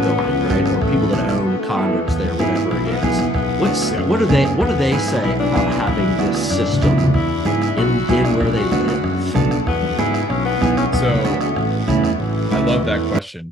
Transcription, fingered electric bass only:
0.00 0.18 A1 medium
0.18 0.44 C#2 medium
0.50 0.75 G#1 medium
0.82 1.07 A1 medium
1.13 1.38 B1 medium
2.08 2.33 E2 medium
2.39 2.65 G#2 medium
2.71 2.96 B1 medium
3.03 3.28 B1 medium
3.35 3.60 B1 medium
3.66 3.91 D2 medium
3.97 4.23 F#2 medium
4.29 4.55 F#2 medium
4.61 4.86 E2 medium
4.92 5.18 G#2 medium
5.24 5.49 B1 medium
5.56 5.81 B1 medium
5.88 6.13 B1 medium
6.19 6.44 D2 medium
6.50 6.63 F#2 medium
6.66 6.80 G#1 medium
6.82 6.97 F#1 medium
6.98 7.12 E1 medium
7.14 7.39 E2 medium
7.45 7.71 G#2 medium
7.77 8.02 B1 medium
8.09 8.34 B1 medium
8.40 8.66 B1 medium
8.72 8.97 D2 medium
9.03 9.29 F#2 medium
9.35 9.60 B1 loud
9.67 9.92 E2 medium
9.98 10.24 G#2 medium
10.30 10.55 B1 medium
10.62 10.87 B1 medium
10.93 11.19 B1 medium
11.25 11.50 D2 medium
11.56 11.82 A1 medium
11.88 12.13 E2 medium
12.19 12.45 A1 medium
12.51 12.83 C#2 medium
12.83 13.08 E2 medium
13.14 13.19 A1 medium

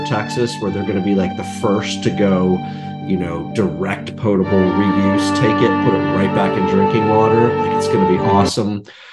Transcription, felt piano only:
0.00 0.69 D3 soft
0.00 0.20 A#3 soft
0.00 0.14 D4 soft
0.00 0.14 D5 soft
0.20 0.67 A#3 soft
0.68 2.51 G2 soft
1.16 1.90 A#3 soft
1.62 2.04 D4 soft
1.62 2.04 D5 soft
2.08 2.83 D3 soft
2.55 3.30 A#3 soft
3.02 3.77 D3 soft
3.50 3.92 D4 soft
3.50 3.93 D5 soft
3.97 4.43 A#3 soft
4.44 6.28 G2 soft
4.89 5.64 A#3 soft
5.34 5.79 D4 soft
5.34 5.79 D5 soft
5.83 6.59 D3 soft
6.30 7.05 A#3 soft
6.77 7.51 D3 soft
7.24 7.66 D4 soft
7.24 7.66 D5 soft
7.71 8.17 A#3 soft
8.17 8.49 G2 soft

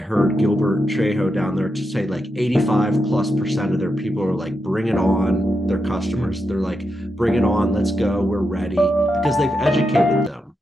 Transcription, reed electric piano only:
0.16 2.50 C#3 medium
0.16 2.50 G#3 medium
0.16 2.50 A#3 soft
0.16 2.50 D#4 medium
0.16 2.50 F4 medium
2.55 4.88 C#3 medium
2.55 4.88 G#3 medium
2.55 4.88 A#3 medium
2.55 4.88 D#4 medium
2.55 4.88 F4 medium
4.93 7.26 D#2 medium
4.93 7.26 G3 soft
4.93 7.26 A#3 soft
4.93 7.26 D4 medium
4.93 7.26 F4 medium
7.28 9.62 D#2 medium
7.28 9.62 G3 medium
7.28 9.62 A#3 soft
7.28 9.62 D4 medium
7.28 9.62 F4 medium
8.77 9.05 D5 medium
9.08 9.23 F5 soft
9.25 9.64 A5 medium
9.68 9.92 C#3 medium
9.68 9.92 G#3 medium
9.68 9.92 A#3 medium
9.68 9.92 D#4 soft
9.68 9.92 F4 medium
9.98 10.27 C#3 medium
9.98 10.27 G#3 medium
9.98 10.27 A#3 medium
9.98 10.27 D#4 medium
9.98 10.27 G4 medium

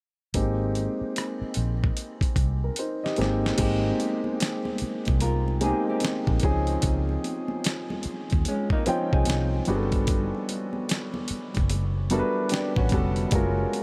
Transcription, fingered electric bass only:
0.35 0.87 G#1 medium
1.01 muted fingered electric bass stroke soft
1.41 muted fingered electric bass stroke soft
1.57 1.89 A#1 medium
2.22 muted fingered electric bass stroke soft
2.36 2.69 C2 medium
3.19 3.51 G#1 medium
3.59 3.91 G#1 loud
4.82 muted fingered electric bass stroke soft
5.08 5.71 C2 medium
6.28 6.40 A#1 medium
6.44 6.76 C#2 medium
6.84 7.16 C#2 medium
8.06 muted fingered electric bass stroke soft
8.33 8.44 D#2 medium
8.87 muted fingered electric bass stroke soft
9.13 9.25 C2 medium
9.28 9.59 C2 medium
9.68 10.32 G1 medium
11.30 muted fingered electric bass stroke soft
11.57 12.21 F#1 medium
12.77 12.89 A1 medium
12.93 13.24 F1 medium
13.33 13.65 F#1 loud

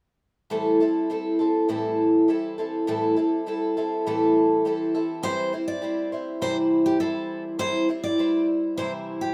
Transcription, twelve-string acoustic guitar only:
0.50 0.80 A2 medium
0.50 0.80 E3 medium
0.50 0.81 G3 medium
0.50 0.81 C4 medium
0.50 0.80 E4 medium
0.50 0.79 A4 medium
0.80 1.08 G3 soft
0.80 1.09 C4 soft
0.80 1.10 E4 soft
0.80 1.10 A4 soft
1.10 1.40 G3 soft
1.10 1.40 C4 medium
1.10 1.39 E4 medium
1.10 1.38 A4 medium
1.39 1.68 G3 soft
1.39 1.68 C4 soft
1.39 1.69 E4 soft
1.39 1.69 A4 soft
1.69 2.28 A2 medium
1.69 2.87 E3 medium
1.69 2.28 G3 medium
1.69 2.28 C4 medium
1.69 2.29 E4 medium
1.69 2.29 A4 medium
2.28 2.58 G3 medium
2.28 2.58 C4 medium
2.28 2.58 E4 medium
2.28 2.57 A4 medium
2.58 2.87 G3 soft
2.58 2.87 C4 soft
2.58 2.87 E4 soft
2.58 2.88 A4 soft
2.87 3.17 A2 medium
2.87 3.17 E3 medium
2.87 3.17 G3 medium
2.87 3.16 C4 medium
2.87 3.16 E4 medium
2.87 3.15 A4 medium
3.16 3.45 G3 soft
3.16 3.46 C4 soft
3.16 3.47 E4 soft
3.16 3.46 A4 soft
3.46 3.76 G3 medium
3.46 3.76 C4 medium
3.46 3.76 E4 medium
3.46 3.76 A4 medium
3.77 4.06 G3 soft
3.77 4.06 C4 soft
3.77 4.06 E4 soft
3.77 4.06 A4 soft
4.06 4.65 A2 medium
4.06 5.23 E3 medium
4.06 4.65 G3 medium
4.06 4.65 C4 medium
4.06 4.66 E4 medium
4.06 4.66 A4 medium
4.65 4.94 G3 medium
4.65 4.95 C4 medium
4.65 4.94 E4 medium
4.65 4.93 A4 medium
4.95 5.23 G3 soft
4.95 5.23 C4 soft
4.95 5.23 E4 soft
4.95 5.24 A4 soft
5.23 5.53 C3 medium
5.23 5.53 E3 medium
5.23 5.53 G3 medium
5.23 5.53 C4 medium
5.23 5.52 E4 medium
5.23 5.51 C5 medium
5.53 5.81 G3 soft
5.53 5.82 C4 soft
5.53 5.83 E4 soft
5.53 5.82 C5 medium
5.82 6.12 G3 medium
5.82 6.12 C4 medium
5.82 6.12 E4 medium
5.82 6.11 C5 medium
6.12 6.40 G3 soft
6.12 6.41 C4 soft
6.12 6.41 E4 soft
6.12 6.41 C5 soft
6.42 7.00 C3 medium
6.42 7.59 E3 medium
6.42 7.00 G3 medium
6.42 7.00 C4 medium
6.42 7.01 E4 medium
6.42 7.01 C5 medium
7.00 7.59 G3 medium
7.00 7.59 C4 soft
7.00 7.60 E4 medium
7.00 7.60 C5 medium
7.59 7.89 C3 medium
7.59 7.89 E3 medium
7.59 7.89 G3 medium
7.59 7.89 C4 medium
7.59 7.88 E4 medium
7.59 7.87 C5 medium
7.88 8.17 G3 soft
7.88 8.18 C4 soft
7.88 8.18 E4 soft
7.88 8.18 C5 soft
8.18 8.78 G3 medium
8.18 8.78 C4 medium
8.18 8.78 E4 medium
8.18 8.78 C5 medium
8.77 9.33 C3 medium
8.77 9.33 E3 medium
8.77 9.33 G3 medium
8.77 9.33 C4 medium
8.77 9.33 E4 medium
8.77 9.33 C5 medium

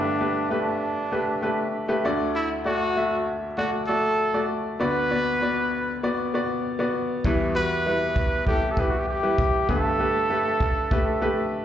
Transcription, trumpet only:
0.00 0.52 D4 medium
0.52 1.70 D4 medium
2.35 2.49 E4 medium
2.66 3.23 F#4 loud
3.57 3.71 F#4 medium
3.87 4.45 A4 medium
4.81 5.99 B4 medium
7.55 8.43 B4 medium
8.47 8.73 G4 medium
8.71 8.82 A4 medium
8.80 8.91 G4 medium
8.90 9.00 F#4 medium
8.99 9.08 G4 medium
9.08 9.65 G4 medium
9.70 11.49 A4 medium

